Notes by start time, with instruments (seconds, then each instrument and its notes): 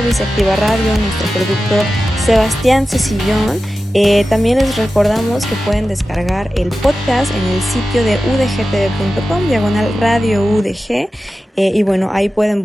Already playing: picked electric bass C2, distorted electric guitar C3 G3 C4
0.11 kick, crash
0.39 picked electric bass D2, distorted electric guitar D3 A3 D4, kick, crash
0.54 snare
0.67 picked electric bass C2, distorted electric guitar C3 G3 C4, snare, crash
0.83 snare
0.96 picked electric bass D#2, distorted electric guitar D#3 A#3 D#4, kick, crash
1.25 picked electric bass G#2, distorted electric guitar G#3 D#4 G#4, snare
1.39 snare
1.51 high tom
1.66 high tom
1.79 picked electric bass G2, distorted electric guitar G3 D4 G4, mid tom
1.95 mid tom
2.08 picked electric bass F2, distorted electric guitar F3 C4 F4, floor tom
2.22 floor tom
2.36 picked electric bass G1, distorted electric guitar G2 D3 G3, kick, open hi-hat
2.64 open hi-hat
2.92 picked electric bass G1, snare, open hi-hat
3.07 snare
3.19 distorted electric guitar G2 D3 G3, open hi-hat
3.47 picked electric bass G2, open hi-hat
3.76 open hi-hat
4.03 picked electric bass G1, snare, open hi-hat
4.32 open hi-hat
4.60 picked electric bass G1, distorted electric guitar G2 D3 G3, kick, open hi-hat
4.89 open hi-hat
5.03 snare
5.16 picked electric bass G2, snare, open hi-hat
5.43 distorted electric guitar G2 D3 G3, open hi-hat
5.72 picked electric bass G1, kick
6.00 picked electric bass A#1, kick
6.14 kick
6.29 picked electric bass G1, kick
6.57 picked electric bass G1, kick
6.71 snare
6.83 picked electric bass G1, distorted electric guitar G2 D3 G3, kick, crash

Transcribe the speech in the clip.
Viceactiva Radio, nuestro productor Sebastián Cecillón. Eh, también les recordamos que pueden descargar el podcast en el sitio de udgtv.com, diagonal Radio UDG. Eh, y bueno, ahí pueden